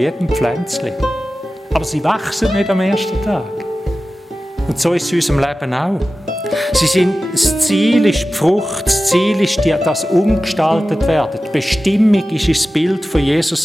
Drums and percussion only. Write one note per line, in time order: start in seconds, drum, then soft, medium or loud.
0.29 kick medium
1.00 kick medium
1.72 kick medium
2.43 kick medium
3.15 kick medium
3.87 kick medium
4.59 kick medium
5.30 kick medium
6.02 kick medium
6.73 kick medium
7.45 kick medium
8.16 kick medium
8.87 kick medium
9.58 kick medium
10.29 kick medium
11.01 kick medium
11.72 kick medium
12.43 kick medium
13.15 kick medium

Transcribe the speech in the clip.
jedem Pflänzchen. Aber sie wachsen nicht am ersten Tag. Und so ist es in unserem Leben auch. Sie sind, das Ziel ist die Frucht, das Ziel ist die, das umgestaltet werden. Die Bestimmung ist ins Bild von Jesus